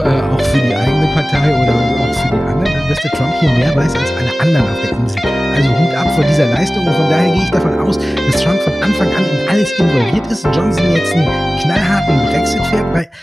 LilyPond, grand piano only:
\new Staff \with { instrumentName = "Grand piano" } { \time 4/4 \key g \minor \tempo 4 = 92 <g c' f' a'>4 r16 <g c' f' g'>4 r16 <g c' f' a'>8. r16 <g c' f' a'>8 | r8. <g c' f' bes'>8. r16 <g c' f' bes'>4 r16 <g c' f' bes'>8. r16 | <g c' f' bes'>4 r16 <g c' f' g'>4 r16 <g c' f' bes'>8. r16 <g c' f' a'>8~ | <g c' f' a'>8 r16 <g c' f' a'>8. r16 <g c' f' a'>4 r16 <g c' f' g'>8. r16 |
<g c' f' a'>4 r16 <g c' f' c''>4 r16 <g c' f' a'>8. r16 <g c' f' a'>8 | }